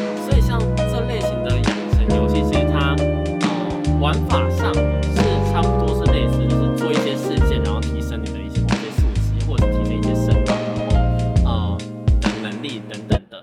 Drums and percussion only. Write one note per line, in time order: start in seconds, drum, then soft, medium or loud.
0.17 closed hi-hat soft
0.31 kick medium
0.31 closed hi-hat medium
0.60 closed hi-hat medium
0.77 closed hi-hat medium
1.21 closed hi-hat medium
1.50 closed hi-hat medium
1.64 snare loud
1.64 clap medium
1.64 closed hi-hat medium
1.93 kick medium
1.93 closed hi-hat soft
2.10 closed hi-hat medium
2.35 closed hi-hat medium
2.53 closed hi-hat medium
2.81 closed hi-hat soft
2.98 closed hi-hat medium
3.26 closed hi-hat soft
3.41 snare loud
3.41 clap medium
3.41 closed hi-hat medium
3.70 closed hi-hat soft
3.85 closed hi-hat medium
4.13 closed hi-hat medium
4.30 closed hi-hat medium
4.58 closed hi-hat soft
4.74 closed hi-hat medium
5.03 closed hi-hat medium
5.16 snare loud
5.16 clap medium
5.16 closed hi-hat medium
5.46 closed hi-hat soft
5.63 closed hi-hat medium
5.88 closed hi-hat medium
6.06 kick loud
6.06 closed hi-hat medium
6.33 closed hi-hat soft
6.50 closed hi-hat medium
6.78 closed hi-hat soft
6.94 snare loud
6.94 clap medium
6.94 closed hi-hat medium
7.23 closed hi-hat soft
7.37 kick medium
7.37 closed hi-hat medium
7.65 closed hi-hat medium
7.83 closed hi-hat medium
8.26 closed hi-hat medium
8.55 closed hi-hat soft
8.69 snare loud
8.69 clap medium
8.69 closed hi-hat medium
8.98 kick medium
8.98 closed hi-hat soft
9.15 closed hi-hat medium
9.40 closed hi-hat soft
9.58 kick loud
9.58 closed hi-hat medium
9.85 closed hi-hat soft
10.03 closed hi-hat medium
10.31 kick medium
10.31 closed hi-hat soft
10.46 snare loud
10.46 clap medium
10.46 closed hi-hat medium
10.76 closed hi-hat soft
10.90 kick medium
10.90 closed hi-hat medium
11.19 closed hi-hat medium
11.36 kick medium
11.36 closed hi-hat medium
11.79 closed hi-hat medium
12.08 kick loud
12.08 closed hi-hat soft
12.22 snare loud
12.22 clap medium
12.22 closed hi-hat medium
12.52 closed hi-hat soft
12.69 closed hi-hat medium
12.94 closed hi-hat medium
13.12 kick loud
13.12 closed hi-hat medium